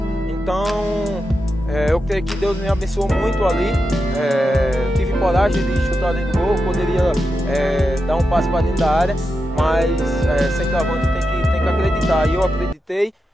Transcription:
Already playing: 808-style bass F1, analog synth pad C3 E3 F3 A3 E4, grand piano G3 A3 E4 E5
0.65 clap, closed hi-hat
1.06 closed hi-hat
1.30 808-style bass A1, kick
1.48 closed hi-hat
1.88 808-style bass F1, kick, closed hi-hat
2.12 closed hi-hat
2.28 clap, closed hi-hat
2.69 808-style bass F1, kick, closed hi-hat
2.81 closed hi-hat
2.93 closed hi-hat
3.01 closed hi-hat
3.09 808-style bass G1, analog synth pad C3 G3 A#3 C4 G4, grand piano A#3 C4 D4 F4 A4, alto saxophone E5, kick, closed hi-hat
3.33 closed hi-hat
3.50 grand piano A#3 C4 D4 F4 A4, alto saxophone F5, closed hi-hat
3.74 808-style bass G1, kick, closed hi-hat
3.90 alto saxophone D5, snare, closed hi-hat
4.15 closed hi-hat
4.31 closed hi-hat
4.55 808-style bass G1, kick, closed hi-hat
4.73 alto saxophone A#4, closed hi-hat
4.95 808-style bass G1, kick, closed hi-hat
5.12 grand piano A#3 C4 D4 F4 C5, alto saxophone C5
5.36 808-style bass G1, kick
5.53 alto saxophone C5, snare, closed hi-hat
5.76 808-style bass G1, kick, closed hi-hat
5.93 closed hi-hat
6.33 808-style bass F1, analog synth pad C3 F3 E5, grand piano G3 C4 E4 F4 A4, alto saxophone A4, kick, closed hi-hat
6.57 closed hi-hat
6.74 grand piano G3 C4 E4 F4 G#4, closed hi-hat
6.83 grand piano A4
6.98 808-style bass F1, kick, closed hi-hat
7.14 snare, closed hi-hat
7.39 closed hi-hat
7.55 alto saxophone G4, closed hi-hat
7.79 808-style bass F1, kick, closed hi-hat
7.97 alto saxophone A4, closed hi-hat
8.20 808-style bass F1, kick, closed hi-hat
8.36 grand piano G3 C4 E4 F4 A4
8.60 808-style bass F1, kick
8.77 snare, closed hi-hat
9.01 closed hi-hat
9.18 open hi-hat
9.58 808-style bass G1, analog synth pad G3 A#3, grand piano A#3 C4 D4 F4 A#4, alto saxophone A#4, kick, closed hi-hat
9.82 closed hi-hat
9.98 grand piano A#3 C4 D4 F4 A4, alto saxophone C5, closed hi-hat
10.22 808-style bass G1, kick, closed hi-hat
10.38 snare, closed hi-hat
10.64 closed hi-hat
10.80 alto saxophone E5, closed hi-hat
11.04 808-style bass G1, kick, closed hi-hat
11.21 closed hi-hat
11.44 808-style bass D2, kick, closed hi-hat
11.60 grand piano A#3 C4 D4 F4 G4
11.70 grand piano A4
11.85 808-style bass G1, kick
12.01 snare, closed hi-hat
12.25 808-style bass G1, kick, closed hi-hat
12.42 alto saxophone D5, closed hi-hat

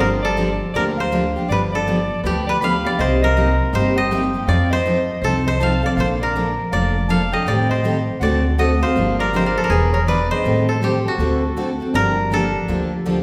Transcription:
Already playing: koto C5 D#5
0.00 upright bass G1, steel-string acoustic guitar D3 F3 A#3 D4 G4, koto A#4
0.22 koto A4, soprano saxophone D5
0.37 steel-string acoustic guitar D3 F3 A#3 D4 G4
0.74 upright bass D2, steel-string acoustic guitar D3 F3 A#3 D4 G4, koto A#4, soprano saxophone D5
0.97 koto C5, soprano saxophone F5
1.12 steel-string acoustic guitar D3 F3 A#3 D4 G4
1.36 steel-string acoustic guitar A#3 D4 G4
1.48 upright bass G1, steel-string acoustic guitar D3 F3 B3 D4 G4, koto B4, soprano saxophone D5
1.72 koto A4, soprano saxophone D5
1.87 steel-string acoustic guitar D3 F3 B3 D4 G4
2.24 upright bass D2, steel-string acoustic guitar D3 F3 B3 D4 G4, koto G4, soprano saxophone B4
2.47 koto B4, soprano saxophone D5
2.61 steel-string acoustic guitar D3 F3 B3 D4 G4, koto F5, soprano saxophone B5
2.84 steel-string acoustic guitar B3 D4 G4, koto D5, soprano saxophone F5
2.99 upright bass C2, steel-string acoustic guitar C3 G3 A#3 D#4 G4, koto C5, soprano saxophone D#5
3.22 koto A#4, soprano saxophone D#5
3.37 steel-string acoustic guitar C3 G3 A#3 D#4 G4
3.73 upright bass G1, steel-string acoustic guitar C3 G3 A#3 D#4 G4, koto C5, soprano saxophone D#5
3.96 koto D#5, soprano saxophone G5
4.11 steel-string acoustic guitar C3 G3 A#3 D#4 G4
4.34 steel-string acoustic guitar A#3 D#4 G4
4.47 upright bass F2, steel-string acoustic guitar F3 C4 D#4 A4, koto D5, soprano saxophone F5
4.70 koto C5, soprano saxophone D#5
4.86 steel-string acoustic guitar F3 C4 D#4 A4
5.21 upright bass C2, steel-string acoustic guitar F3 C4 D#4 A4, koto A4, soprano saxophone C5
5.46 koto C5, soprano saxophone D#5
5.60 steel-string acoustic guitar F3 C4 D#4 A4, koto F5, soprano saxophone A5
5.83 steel-string acoustic guitar C4 D#4 A4, koto D5, soprano saxophone F5
5.97 upright bass A#1, steel-string acoustic guitar D3 F3 A#3 D4 A4, koto C5, soprano saxophone F5
6.20 koto A#4, soprano saxophone D5
6.35 steel-string acoustic guitar D3 F3 A#3 D4 A4
6.71 upright bass F1, steel-string acoustic guitar D3 F3 A#3 D4 A4, koto D5, soprano saxophone F5
7.08 steel-string acoustic guitar D3 F3 A#3 D4 A4, koto F5, soprano saxophone A5
7.32 steel-string acoustic guitar A#3 D4 A4, koto D#5, soprano saxophone G5
7.45 upright bass A1, steel-string acoustic guitar D#3 G3 C4 G4 A4, koto D5, soprano saxophone G5
7.69 koto C5, soprano saxophone D#5
7.84 steel-string acoustic guitar D#3 G3 C4 G4 A4
8.20 upright bass D2, steel-string acoustic guitar D3 A3 C4 F#4 A4, koto D5, soprano saxophone F#5
8.58 steel-string acoustic guitar D3 A3 C4 F#4 A4, koto D#5, soprano saxophone F#5
8.82 steel-string acoustic guitar C4 F#4 A4, koto C5, soprano saxophone F5
8.96 upright bass G1, steel-string acoustic guitar D3 F3 A#3 D4 G4
9.19 koto A#4, soprano saxophone D5
9.33 steel-string acoustic guitar D3 F3 A#3 D4 G4, koto C5, soprano saxophone D#5
9.46 koto A#4, soprano saxophone D5
9.58 koto A4, soprano saxophone C5
9.64 koto A#4, soprano saxophone D5
9.70 upright bass E1, steel-string acoustic guitar E3 B3 D4 G#4 B4, koto G#4, soprano saxophone B4
9.93 koto A#4, soprano saxophone C#5
10.08 steel-string acoustic guitar E3 B3 D4 G#4 B4, koto B4, soprano saxophone D5
10.30 steel-string acoustic guitar B3 D4 G#4, koto C5, soprano saxophone D#5
10.44 upright bass A1, steel-string acoustic guitar D#3 G3 C4 G4 A4
10.68 koto A4, soprano saxophone C5
10.82 steel-string acoustic guitar D#3 G3 C4 G4 A4, koto G4, soprano saxophone C5
11.05 koto F#4, soprano saxophone A4
11.18 upright bass D2, steel-string acoustic guitar D3 A3 C4 F#4 A4
11.57 steel-string acoustic guitar D3 A3 C4 F#4 A4
11.80 steel-string acoustic guitar C4 F#4 A4
11.94 upright bass G1, steel-string acoustic guitar D3 F3 A#3 D4 G4, soprano saxophone D4, koto A#4
12.31 steel-string acoustic guitar D3 F3 A#3 D4 G4, soprano saxophone D4, koto A4
12.68 upright bass D2, steel-string acoustic guitar D3 F3 A#3 D4 G4
13.06 steel-string acoustic guitar D3 F3 A#3 D4 G4

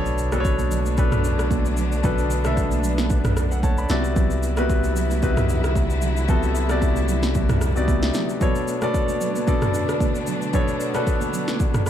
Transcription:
Already playing: sub bass B1, grand piano B2 B3 D4 A4 C#5, string section D3 A3 B3 D4, impact
0.06 shaker
0.18 shaker
0.32 grand piano B2 B3 D4 A4 B4, cross-stick, high conga, shaker
0.40 grand piano C#5
0.45 kick, shaker
0.59 high conga, shaker
0.71 low conga, shaker
0.86 high conga, shaker
0.97 grand piano B2 B3 D4 A4 B4, kick, shaker
1.12 cross-stick, mid tom, shaker
1.24 shaker
1.39 cross-stick, shaker
1.51 kick, high conga, shaker
1.65 shaker
1.77 low conga, shaker
1.92 shaker
2.03 grand piano B2 B3 D4 A4 B4, kick, low conga, shaker
2.18 shaker
2.31 shaker
2.44 grand piano B2 B3 D4 A4 E5, cross-stick, high conga, shaker
2.57 kick, shaker
2.71 high conga, shaker
2.84 low conga, shaker
2.98 snare, high conga, shaker
3.10 kick, shaker
3.25 cross-stick, mid tom, shaker
3.37 cross-stick, shaker
3.52 grand piano A4 F#5, shaker
3.63 grand piano C#5 A5, kick, high conga, shaker
3.78 grand piano D5 B5, shaker
3.89 sub bass C2, grand piano C3 B3 E4 F#4 D5, string section D3 F#3 E4, snare, low conga, shaker
4.04 shaker
4.16 kick, low conga, shaker
4.31 shaker
4.43 shaker
4.57 grand piano C3 B3 E4 F#4 B4, cross-stick, high conga, shaker
4.70 kick, shaker
4.83 high conga, shaker
4.96 low conga, shaker
5.10 high conga, shaker
5.22 grand piano C3 B3 D#4 F#4 B4, kick, shaker
5.29 grand piano E4
5.37 cross-stick, mid tom, shaker
5.49 shaker
5.64 cross-stick, shaker
5.76 kick, high conga, shaker
5.90 shaker
6.02 string section A3, low conga, shaker
6.17 shaker
6.28 grand piano C3 B3 E4 F#4 A4, kick, low conga, shaker
6.43 shaker
6.55 shaker
6.69 grand piano C3 B3 E4 F#4 D5, cross-stick, high conga, shaker
6.82 kick, shaker
6.96 high conga, shaker
7.08 low conga, shaker
7.23 snare, high conga, shaker
7.35 kick, low conga, shaker
7.49 cross-stick, mid tom, shaker
7.61 cross-stick, shaker
7.76 grand piano C3 B3 D#4 F#4 D5, shaker
7.83 grand piano E4
7.88 kick, high conga, shaker
8.03 snare, shaker
8.14 snare, low conga, shaker
8.29 shaker
8.41 grand piano B2 B3 D4 A4 C#5, string section D3 B3 D4, kick, low conga, shaker
8.55 shaker
8.68 shaker
8.82 grand piano B2 B3 D4 A4 D5, cross-stick, high conga, shaker
8.94 kick, shaker
9.08 high conga, shaker
9.21 low conga, shaker
9.35 high conga, shaker
9.47 grand piano B2 B3 D4 A4 D5, kick, shaker
9.62 cross-stick, mid tom, shaker
9.74 shaker
9.89 cross-stick, shaker
10.00 kick, high conga, shaker
10.15 shaker
10.27 low conga, shaker
10.42 shaker
10.53 grand piano B2 B3 D4 A4 C#5, kick, low conga, shaker
10.68 shaker
10.80 shaker
10.94 grand piano B2 B3 D4 A4 B4, cross-stick, high conga, shaker
11.07 kick, shaker
11.21 high conga, shaker
11.33 low conga, shaker
11.48 snare, high conga, shaker
11.60 kick, shaker
11.74 cross-stick, mid tom, shaker
11.86 cross-stick, shaker

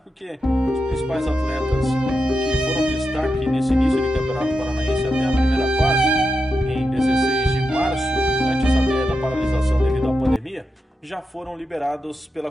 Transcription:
0.43 upright bass C2, felt piano C4, violin A#4
0.67 felt piano G4
0.91 upright bass C3
1.14 felt piano D#4, violin C5
1.26 upright bass C2
1.60 felt piano G4
1.72 upright bass C3
1.83 felt piano C4, violin C5
2.06 upright bass C2, felt piano C4, violin D#5
2.29 felt piano G4
2.54 upright bass C3
2.76 felt piano D#4
2.88 upright bass C2
3.23 felt piano G4
3.34 upright bass C3
3.46 felt piano C4
3.69 upright bass C2, felt piano C4, violin C5
3.93 felt piano G4
4.16 upright bass C3
4.40 felt piano D#4, violin D#5
4.51 upright bass C2
4.88 felt piano G4
4.98 upright bass C3
5.11 felt piano C4, violin D#5
5.33 upright bass C2, felt piano C4
5.37 violin G5
5.57 felt piano G4
5.80 upright bass C3
6.04 felt piano D#4
6.16 upright bass C2
6.51 felt piano G4
6.61 upright bass C3
6.75 felt piano C4
6.97 upright bass C2, felt piano C4, violin G5
7.22 felt piano G4
7.45 upright bass C3
7.70 felt piano D#4, violin F5
7.82 upright bass C2
7.95 violin G5
8.16 felt piano G4
8.27 upright bass C3
8.40 felt piano C4
8.62 upright bass C2, felt piano C4, violin D#5
8.87 felt piano G4, violin D5
9.08 upright bass C3
9.13 violin C5
9.34 felt piano D#4
9.43 upright bass C2
9.80 felt piano G4
9.89 upright bass C3
10.02 felt piano C4
10.25 upright bass C2, felt piano C4, violin A#4

